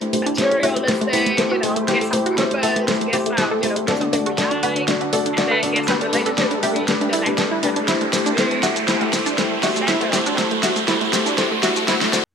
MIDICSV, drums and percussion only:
0, 0, Header, 1, 2, 480
1, 0, Start_track
1, 0, Tempo, 500000
1, 1806, Time_signature, 4, 2, 24, 8
1, 11749, End_track
2, 0, Start_track
2, 0, Title_t, "Drums"
2, 13, Note_on_c, 9, 42, 40
2, 109, Note_off_c, 9, 42, 0
2, 127, Note_on_c, 9, 46, 104
2, 223, Note_off_c, 9, 46, 0
2, 254, Note_on_c, 9, 42, 55
2, 350, Note_off_c, 9, 42, 0
2, 367, Note_on_c, 9, 38, 47
2, 367, Note_on_c, 9, 42, 83
2, 463, Note_off_c, 9, 38, 0
2, 463, Note_off_c, 9, 42, 0
2, 494, Note_on_c, 9, 42, 37
2, 590, Note_off_c, 9, 42, 0
2, 606, Note_on_c, 9, 46, 91
2, 702, Note_off_c, 9, 46, 0
2, 734, Note_on_c, 9, 42, 50
2, 830, Note_off_c, 9, 42, 0
2, 848, Note_on_c, 9, 38, 50
2, 848, Note_on_c, 9, 42, 81
2, 944, Note_off_c, 9, 38, 0
2, 944, Note_off_c, 9, 42, 0
2, 973, Note_on_c, 9, 42, 34
2, 1069, Note_off_c, 9, 42, 0
2, 1086, Note_on_c, 9, 46, 105
2, 1182, Note_off_c, 9, 46, 0
2, 1214, Note_on_c, 9, 42, 54
2, 1310, Note_off_c, 9, 42, 0
2, 1326, Note_on_c, 9, 38, 48
2, 1326, Note_on_c, 9, 42, 79
2, 1422, Note_off_c, 9, 38, 0
2, 1422, Note_off_c, 9, 42, 0
2, 1566, Note_on_c, 9, 46, 86
2, 1662, Note_off_c, 9, 46, 0
2, 1692, Note_on_c, 9, 42, 52
2, 1788, Note_off_c, 9, 42, 0
2, 1805, Note_on_c, 9, 38, 52
2, 1805, Note_on_c, 9, 42, 81
2, 1901, Note_off_c, 9, 38, 0
2, 1901, Note_off_c, 9, 42, 0
2, 1932, Note_on_c, 9, 42, 38
2, 2028, Note_off_c, 9, 42, 0
2, 2044, Note_on_c, 9, 46, 106
2, 2140, Note_off_c, 9, 46, 0
2, 2171, Note_on_c, 9, 42, 51
2, 2267, Note_off_c, 9, 42, 0
2, 2283, Note_on_c, 9, 38, 50
2, 2283, Note_on_c, 9, 42, 73
2, 2379, Note_off_c, 9, 38, 0
2, 2379, Note_off_c, 9, 42, 0
2, 2411, Note_on_c, 9, 42, 37
2, 2507, Note_off_c, 9, 42, 0
2, 2525, Note_on_c, 9, 46, 96
2, 2621, Note_off_c, 9, 46, 0
2, 2652, Note_on_c, 9, 42, 50
2, 2748, Note_off_c, 9, 42, 0
2, 2765, Note_on_c, 9, 38, 55
2, 2765, Note_on_c, 9, 42, 81
2, 2861, Note_off_c, 9, 38, 0
2, 2861, Note_off_c, 9, 42, 0
2, 2892, Note_on_c, 9, 42, 35
2, 2988, Note_off_c, 9, 42, 0
2, 3004, Note_on_c, 9, 46, 104
2, 3100, Note_off_c, 9, 46, 0
2, 3131, Note_on_c, 9, 42, 53
2, 3227, Note_off_c, 9, 42, 0
2, 3244, Note_on_c, 9, 38, 55
2, 3244, Note_on_c, 9, 42, 76
2, 3340, Note_off_c, 9, 38, 0
2, 3340, Note_off_c, 9, 42, 0
2, 3484, Note_on_c, 9, 46, 90
2, 3580, Note_off_c, 9, 46, 0
2, 3612, Note_on_c, 9, 42, 51
2, 3708, Note_off_c, 9, 42, 0
2, 3725, Note_on_c, 9, 38, 56
2, 3725, Note_on_c, 9, 42, 78
2, 3821, Note_off_c, 9, 38, 0
2, 3821, Note_off_c, 9, 42, 0
2, 3852, Note_on_c, 9, 42, 38
2, 3948, Note_off_c, 9, 42, 0
2, 3965, Note_on_c, 9, 46, 111
2, 4061, Note_off_c, 9, 46, 0
2, 4092, Note_on_c, 9, 42, 48
2, 4188, Note_off_c, 9, 42, 0
2, 4205, Note_on_c, 9, 38, 59
2, 4205, Note_on_c, 9, 42, 74
2, 4301, Note_off_c, 9, 38, 0
2, 4301, Note_off_c, 9, 42, 0
2, 4331, Note_on_c, 9, 42, 37
2, 4427, Note_off_c, 9, 42, 0
2, 4444, Note_on_c, 9, 46, 92
2, 4540, Note_off_c, 9, 46, 0
2, 4570, Note_on_c, 9, 42, 49
2, 4666, Note_off_c, 9, 42, 0
2, 4683, Note_on_c, 9, 38, 64
2, 4683, Note_on_c, 9, 42, 80
2, 4779, Note_off_c, 9, 38, 0
2, 4779, Note_off_c, 9, 42, 0
2, 4810, Note_on_c, 9, 42, 34
2, 4906, Note_off_c, 9, 42, 0
2, 4922, Note_on_c, 9, 46, 107
2, 5018, Note_off_c, 9, 46, 0
2, 5049, Note_on_c, 9, 42, 52
2, 5145, Note_off_c, 9, 42, 0
2, 5163, Note_on_c, 9, 38, 61
2, 5163, Note_on_c, 9, 42, 72
2, 5259, Note_off_c, 9, 38, 0
2, 5259, Note_off_c, 9, 42, 0
2, 5403, Note_on_c, 9, 46, 92
2, 5499, Note_off_c, 9, 46, 0
2, 5530, Note_on_c, 9, 42, 52
2, 5626, Note_off_c, 9, 42, 0
2, 5644, Note_on_c, 9, 38, 64
2, 5644, Note_on_c, 9, 42, 76
2, 5740, Note_off_c, 9, 38, 0
2, 5740, Note_off_c, 9, 42, 0
2, 5771, Note_on_c, 9, 42, 38
2, 5867, Note_off_c, 9, 42, 0
2, 5883, Note_on_c, 9, 46, 106
2, 5979, Note_off_c, 9, 46, 0
2, 6010, Note_on_c, 9, 42, 48
2, 6106, Note_off_c, 9, 42, 0
2, 6123, Note_on_c, 9, 38, 70
2, 6123, Note_on_c, 9, 42, 77
2, 6219, Note_off_c, 9, 38, 0
2, 6219, Note_off_c, 9, 42, 0
2, 6250, Note_on_c, 9, 42, 34
2, 6346, Note_off_c, 9, 42, 0
2, 6363, Note_on_c, 9, 46, 97
2, 6459, Note_off_c, 9, 46, 0
2, 6490, Note_on_c, 9, 42, 48
2, 6586, Note_off_c, 9, 42, 0
2, 6604, Note_on_c, 9, 38, 69
2, 6604, Note_on_c, 9, 42, 74
2, 6700, Note_off_c, 9, 38, 0
2, 6700, Note_off_c, 9, 42, 0
2, 6732, Note_on_c, 9, 42, 34
2, 6828, Note_off_c, 9, 42, 0
2, 6844, Note_on_c, 9, 46, 109
2, 6940, Note_off_c, 9, 46, 0
2, 6971, Note_on_c, 9, 42, 52
2, 7067, Note_off_c, 9, 42, 0
2, 7084, Note_on_c, 9, 38, 69
2, 7084, Note_on_c, 9, 42, 71
2, 7180, Note_off_c, 9, 38, 0
2, 7180, Note_off_c, 9, 42, 0
2, 7324, Note_on_c, 9, 46, 93
2, 7420, Note_off_c, 9, 46, 0
2, 7452, Note_on_c, 9, 42, 49
2, 7548, Note_off_c, 9, 42, 0
2, 7564, Note_on_c, 9, 38, 71
2, 7564, Note_on_c, 9, 42, 76
2, 7568, Note_on_c, 9, 82, 33
2, 7660, Note_off_c, 9, 38, 0
2, 7660, Note_off_c, 9, 42, 0
2, 7664, Note_off_c, 9, 82, 0
2, 7691, Note_on_c, 9, 42, 38
2, 7787, Note_off_c, 9, 42, 0
2, 7804, Note_on_c, 9, 38, 78
2, 7804, Note_on_c, 9, 46, 111
2, 7808, Note_on_c, 9, 82, 80
2, 7900, Note_off_c, 9, 38, 0
2, 7900, Note_off_c, 9, 46, 0
2, 7904, Note_off_c, 9, 82, 0
2, 7931, Note_on_c, 9, 42, 49
2, 7935, Note_on_c, 9, 82, 45
2, 8027, Note_off_c, 9, 42, 0
2, 8031, Note_off_c, 9, 82, 0
2, 8044, Note_on_c, 9, 38, 76
2, 8044, Note_on_c, 9, 42, 75
2, 8048, Note_on_c, 9, 82, 34
2, 8140, Note_off_c, 9, 38, 0
2, 8140, Note_off_c, 9, 42, 0
2, 8144, Note_off_c, 9, 82, 0
2, 8171, Note_on_c, 9, 42, 37
2, 8267, Note_off_c, 9, 42, 0
2, 8284, Note_on_c, 9, 38, 76
2, 8284, Note_on_c, 9, 46, 92
2, 8288, Note_on_c, 9, 82, 84
2, 8380, Note_off_c, 9, 38, 0
2, 8380, Note_off_c, 9, 46, 0
2, 8384, Note_off_c, 9, 82, 0
2, 8411, Note_on_c, 9, 42, 50
2, 8415, Note_on_c, 9, 82, 43
2, 8507, Note_off_c, 9, 42, 0
2, 8511, Note_off_c, 9, 82, 0
2, 8524, Note_on_c, 9, 38, 81
2, 8524, Note_on_c, 9, 42, 77
2, 8528, Note_on_c, 9, 82, 36
2, 8620, Note_off_c, 9, 38, 0
2, 8620, Note_off_c, 9, 42, 0
2, 8624, Note_off_c, 9, 82, 0
2, 8651, Note_on_c, 9, 42, 33
2, 8747, Note_off_c, 9, 42, 0
2, 8763, Note_on_c, 9, 38, 77
2, 8763, Note_on_c, 9, 46, 107
2, 8767, Note_on_c, 9, 82, 78
2, 8859, Note_off_c, 9, 38, 0
2, 8859, Note_off_c, 9, 46, 0
2, 8863, Note_off_c, 9, 82, 0
2, 8892, Note_on_c, 9, 42, 51
2, 8896, Note_on_c, 9, 82, 47
2, 8988, Note_off_c, 9, 42, 0
2, 8992, Note_off_c, 9, 82, 0
2, 9005, Note_on_c, 9, 38, 75
2, 9005, Note_on_c, 9, 42, 71
2, 9009, Note_on_c, 9, 82, 33
2, 9101, Note_off_c, 9, 38, 0
2, 9101, Note_off_c, 9, 42, 0
2, 9105, Note_off_c, 9, 82, 0
2, 9244, Note_on_c, 9, 38, 81
2, 9244, Note_on_c, 9, 46, 89
2, 9248, Note_on_c, 9, 82, 76
2, 9340, Note_off_c, 9, 38, 0
2, 9340, Note_off_c, 9, 46, 0
2, 9344, Note_off_c, 9, 82, 0
2, 9371, Note_on_c, 9, 42, 52
2, 9375, Note_on_c, 9, 82, 44
2, 9467, Note_off_c, 9, 42, 0
2, 9471, Note_off_c, 9, 82, 0
2, 9484, Note_on_c, 9, 38, 82
2, 9484, Note_on_c, 9, 42, 79
2, 9488, Note_on_c, 9, 82, 35
2, 9580, Note_off_c, 9, 38, 0
2, 9580, Note_off_c, 9, 42, 0
2, 9584, Note_off_c, 9, 82, 0
2, 9611, Note_on_c, 9, 42, 39
2, 9707, Note_off_c, 9, 42, 0
2, 9725, Note_on_c, 9, 38, 85
2, 9725, Note_on_c, 9, 46, 102
2, 9729, Note_on_c, 9, 82, 83
2, 9821, Note_off_c, 9, 38, 0
2, 9821, Note_off_c, 9, 46, 0
2, 9825, Note_off_c, 9, 82, 0
2, 9852, Note_on_c, 9, 42, 52
2, 9856, Note_on_c, 9, 82, 45
2, 9948, Note_off_c, 9, 42, 0
2, 9952, Note_off_c, 9, 82, 0
2, 9965, Note_on_c, 9, 38, 83
2, 9965, Note_on_c, 9, 42, 76
2, 9969, Note_on_c, 9, 82, 35
2, 10061, Note_off_c, 9, 38, 0
2, 10061, Note_off_c, 9, 42, 0
2, 10065, Note_off_c, 9, 82, 0
2, 10091, Note_on_c, 9, 42, 38
2, 10187, Note_off_c, 9, 42, 0
2, 10204, Note_on_c, 9, 38, 90
2, 10204, Note_on_c, 9, 46, 87
2, 10208, Note_on_c, 9, 82, 85
2, 10300, Note_off_c, 9, 38, 0
2, 10300, Note_off_c, 9, 46, 0
2, 10304, Note_off_c, 9, 82, 0
2, 10331, Note_on_c, 9, 42, 50
2, 10335, Note_on_c, 9, 82, 47
2, 10427, Note_off_c, 9, 42, 0
2, 10431, Note_off_c, 9, 82, 0
2, 10444, Note_on_c, 9, 38, 90
2, 10444, Note_on_c, 9, 42, 80
2, 10448, Note_on_c, 9, 82, 34
2, 10540, Note_off_c, 9, 38, 0
2, 10540, Note_off_c, 9, 42, 0
2, 10544, Note_off_c, 9, 82, 0
2, 10571, Note_on_c, 9, 42, 35
2, 10667, Note_off_c, 9, 42, 0
2, 10684, Note_on_c, 9, 38, 94
2, 10684, Note_on_c, 9, 46, 102
2, 10688, Note_on_c, 9, 82, 81
2, 10780, Note_off_c, 9, 38, 0
2, 10780, Note_off_c, 9, 46, 0
2, 10784, Note_off_c, 9, 82, 0
2, 10811, Note_on_c, 9, 42, 51
2, 10815, Note_on_c, 9, 82, 50
2, 10907, Note_off_c, 9, 42, 0
2, 10911, Note_off_c, 9, 82, 0
2, 10924, Note_on_c, 9, 38, 86
2, 10924, Note_on_c, 9, 42, 81
2, 10928, Note_on_c, 9, 82, 34
2, 11020, Note_off_c, 9, 38, 0
2, 11020, Note_off_c, 9, 42, 0
2, 11024, Note_off_c, 9, 82, 0
2, 11164, Note_on_c, 9, 38, 90
2, 11164, Note_on_c, 9, 46, 89
2, 11168, Note_on_c, 9, 82, 79
2, 11260, Note_off_c, 9, 38, 0
2, 11260, Note_off_c, 9, 46, 0
2, 11264, Note_off_c, 9, 82, 0
2, 11291, Note_on_c, 9, 42, 54
2, 11295, Note_on_c, 9, 82, 44
2, 11387, Note_off_c, 9, 42, 0
2, 11391, Note_off_c, 9, 82, 0
2, 11405, Note_on_c, 9, 38, 95
2, 11405, Note_on_c, 9, 42, 84
2, 11409, Note_on_c, 9, 82, 36
2, 11501, Note_off_c, 9, 38, 0
2, 11501, Note_off_c, 9, 42, 0
2, 11505, Note_off_c, 9, 82, 0
2, 11532, Note_on_c, 9, 38, 90
2, 11532, Note_on_c, 9, 42, 42
2, 11628, Note_off_c, 9, 38, 0
2, 11628, Note_off_c, 9, 42, 0
2, 11646, Note_on_c, 9, 38, 100
2, 11646, Note_on_c, 9, 46, 102
2, 11650, Note_on_c, 9, 82, 81
2, 11742, Note_off_c, 9, 38, 0
2, 11742, Note_off_c, 9, 46, 0
2, 11746, Note_off_c, 9, 82, 0
2, 11749, End_track
0, 0, End_of_file